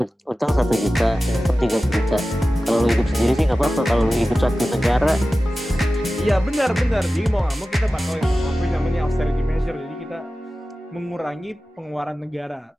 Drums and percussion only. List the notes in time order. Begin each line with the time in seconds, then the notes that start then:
0.48 kick, closed hi-hat, cabasa
0.62 high conga, cabasa
0.72 open hi-hat, cabasa
0.86 closed hi-hat, cabasa
0.97 kick, clap, closed hi-hat, cabasa
1.10 high conga
1.21 open hi-hat, cabasa
1.34 closed hi-hat, low conga, cabasa
1.45 kick, closed hi-hat, high conga, cabasa
1.70 open hi-hat, cabasa
1.83 closed hi-hat, high conga, low conga, cabasa
1.93 kick, clap, closed hi-hat, cabasa
2.07 closed hi-hat
2.17 open hi-hat, high conga, cabasa
2.31 closed hi-hat, cabasa
2.42 kick, closed hi-hat, cabasa
2.56 high conga, cabasa
2.66 open hi-hat, cabasa
2.80 closed hi-hat, cabasa
2.90 kick, clap, closed hi-hat, cabasa
3.04 high conga
3.15 open hi-hat, cabasa
3.28 closed hi-hat, low conga, cabasa
3.39 kick, closed hi-hat, high conga, cabasa
3.52 kick
3.63 open hi-hat, cabasa
3.76 closed hi-hat, high conga, cabasa
3.87 kick, clap, closed hi-hat, cabasa
4.01 closed hi-hat
4.11 open hi-hat, high conga, cabasa
4.25 closed hi-hat, cabasa
4.36 kick, closed hi-hat, cabasa
4.49 high conga, cabasa
4.60 open hi-hat, cabasa
4.73 closed hi-hat, cabasa
4.84 kick, clap, closed hi-hat, cabasa
4.97 high conga
5.08 open hi-hat, cabasa
5.21 closed hi-hat, low conga, cabasa
5.32 kick, closed hi-hat, high conga, cabasa
5.56 open hi-hat, cabasa
5.69 closed hi-hat, high conga, low conga, cabasa
5.80 kick, clap, closed hi-hat, cabasa
5.94 closed hi-hat
6.04 open hi-hat, high conga, cabasa
6.18 closed hi-hat, cabasa
6.29 kick, closed hi-hat
6.53 open hi-hat
6.67 closed hi-hat
6.77 kick, clap, closed hi-hat
7.02 open hi-hat
7.15 closed hi-hat
7.26 kick, closed hi-hat
7.39 kick
7.50 open hi-hat
7.64 closed hi-hat
7.74 kick, clap, closed hi-hat
7.88 closed hi-hat
7.99 open hi-hat
8.12 closed hi-hat
8.23 kick, crash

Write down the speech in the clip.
Ut- Utang satu juta, income 3 juta. Kalau lu hidup sendiri sih nggak apa-apa. Kalau lu hidup satu negara, Iya benar benar. Jadi mau nggak mau kita bakal ngelakuin yang namanya austerity measure. Jadi kita mengurangi pengeluaran negara